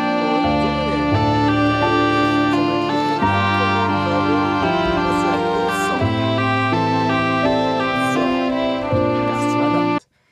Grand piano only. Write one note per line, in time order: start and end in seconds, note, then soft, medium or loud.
0.00 0.40 A#2 soft
0.00 0.46 F3 soft
0.00 0.40 C4 soft
0.00 0.41 F4 soft
0.00 0.47 C5 medium
0.00 0.46 D5 medium
0.00 0.40 G5 medium
0.44 3.17 D2 soft
0.44 1.79 F5 medium
1.12 2.24 A2 soft
1.82 3.17 D4 soft
1.82 3.17 F4 soft
1.82 3.17 A4 soft
1.82 3.17 A5 medium
3.22 5.96 G2 soft
3.22 4.57 A#5 medium
3.91 5.02 D3 soft
4.61 5.96 F3 soft
4.61 5.96 D4 soft
4.61 5.97 G4 soft
4.61 5.27 G5 medium
5.32 5.63 F5 medium
6.01 8.88 A2 soft
6.01 7.39 E5 medium
6.72 7.86 E3 soft
7.43 8.88 C4 soft
7.43 8.88 G4 soft
7.43 8.87 D5 medium
7.43 8.88 E5 soft
8.90 9.98 A#2 soft
8.90 9.98 C5 soft
9.69 9.98 F3 soft